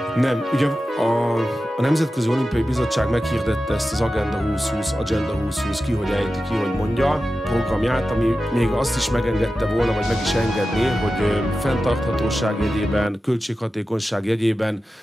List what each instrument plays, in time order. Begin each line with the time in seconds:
Already playing: analog polysynth C#4 F#4 A#4, analog synth lead D#5
0.41 analog polysynth C#4 F#4 A#4, analog synth lead C#5
0.88 analog polysynth D#4 G#4 B4, analog synth lead B4
1.11 analog synth lead G#4
1.35 analog polysynth D#4 G#4 C#5, analog synth lead B4
1.58 analog synth lead B4
1.81 analog polysynth D#4 G#4 B4
2.28 analog polysynth D#4 G#4 B4
2.52 fretless electric bass C#2
2.75 analog polysynth D#4 E4 C#5, analog synth lead C#5
2.99 fretless electric bass C#2
3.22 fretless electric bass D#2, analog polysynth D#4 E4 C#5, analog synth lead C#5
3.46 fretless electric bass C#2
3.69 fretless electric bass C#2, analog polysynth D#4 E4 C#5, analog synth lead D#5
3.92 fretless electric bass C#2, analog synth lead F#5
4.16 fretless electric bass C#2, analog polysynth D#4 E4 G#4
4.39 fretless electric bass C#2, analog synth lead E5
4.63 analog polysynth D#4 E4 C#5
4.86 fretless electric bass C#2
5.10 fretless electric bass D#2, analog polysynth D#4 E4 C#5
5.33 fretless electric bass C#2
5.56 fretless electric bass C#2, analog polysynth D#4 E4 D#5
5.80 fretless electric bass C#2
6.03 fretless electric bass F#1, analog polysynth C#4 F#4 A#4
6.50 analog polysynth C#4 F#4 A#4
6.74 fretless electric bass F#1
6.97 fretless electric bass F#1, analog polysynth C#4 F#4 C#5, analog synth lead C#5
7.21 fretless electric bass F#1, analog synth lead C#5
7.44 fretless electric bass F#1, analog polysynth C#4 F#4 C#5, analog synth lead D#5
7.67 fretless electric bass F#1
7.91 fretless electric bass F#1, analog polysynth C#4 F#4 A#4, analog synth lead C#5
8.14 fretless electric bass G#1
8.38 analog polysynth D#4 G#4 B4, analog synth lead B4
8.61 fretless electric bass G#1, analog synth lead G#4
8.85 fretless electric bass A#1, analog polysynth D#4 G#4 A#4, analog synth lead B4
9.08 fretless electric bass G#1, analog synth lead B4
9.32 fretless electric bass G#1, analog polysynth D#4 G#4 B4
9.55 fretless electric bass G#1, analog synth lead D#5
9.78 fretless electric bass G#1, analog polysynth D#4 G#4 B4, analog synth lead F#5
10.02 fretless electric bass F#1, string machine E3 F#3 A#3 C#4 F#4, synth pluck E5, downlifter
10.14 synth pluck C#5
10.25 fretless electric bass F#1, analog polysynth E4 F#4 A#4, synth pluck A#4, analog synth lead G#5
10.37 synth pluck F#4
10.49 synth pluck E4, analog synth lead G#5
10.61 synth pluck C#4
10.72 fretless electric bass F#1, synth pluck A#3, analog polysynth E4 F#4 A#4, analog synth lead F#5
10.84 synth pluck F#3
10.96 fretless electric bass F#1, synth pluck E5
11.07 synth pluck C#5
11.19 fretless electric bass F#1, analog polysynth E4 F#4 C#5, synth pluck A#4, analog synth lead D#5
11.31 synth pluck F#4
11.42 fretless electric bass F#1, synth pluck E4, analog synth lead C#5
11.54 synth pluck C#4
11.66 fretless electric bass F#1, synth pluck A#3, analog polysynth E4 F#4 A#4, analog synth lead B4
11.78 synth pluck F#3
11.89 fretless electric bass C#2, string machine G#3 C#4 D#4 G#4, analog synth lead C#5, synth pluck D#5
12.01 synth pluck C#5
12.13 fretless electric bass C#2, analog polysynth D#4 E4 C#5, synth pluck G#4
12.25 synth pluck E4
12.36 synth pluck D#4, analog synth lead B4
12.48 synth pluck C#4
12.60 fretless electric bass C#2, synth pluck G#3, analog polysynth D#4 E4 C#5
12.71 synth pluck E3
12.83 fretless electric bass C#2, synth pluck D#5
12.95 synth pluck C#5